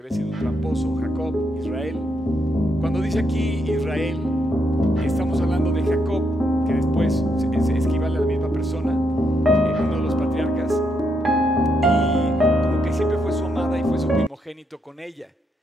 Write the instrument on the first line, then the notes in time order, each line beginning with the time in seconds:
grand piano
0.10 G#1
0.41 D#2
0.71 C4
1.02 D#4
1.34 G#4
1.65 D#4
1.95 C4
2.26 D#2
2.54 G#1
2.83 C4
3.13 D#2
3.40 D#4
3.68 G#4
3.96 D#4
4.25 C4
4.52 D#2
4.79 G#1
5.06 C4
5.33 D#2
5.59 D#4
5.87 G#4
6.13 D#4
6.40 C4
6.69 D#2
6.96 G#1
7.26 C4
7.56 D#2
7.86 D#4
8.18 G#4
8.52 D#4
8.84 C4
9.18 D#2
9.46 G#1 D#5
9.79 D#2
10.09 C4
10.39 D#4
10.70 G#4
10.99 D#4
11.25 C4 G#5
11.57 D#2
11.83 G#1 F5
12.15 C4
12.40 D#2 D#5
12.70 D#4
12.99 G#4
13.28 D#4
13.57 C4
13.84 D#2
14.10 G#1 C#5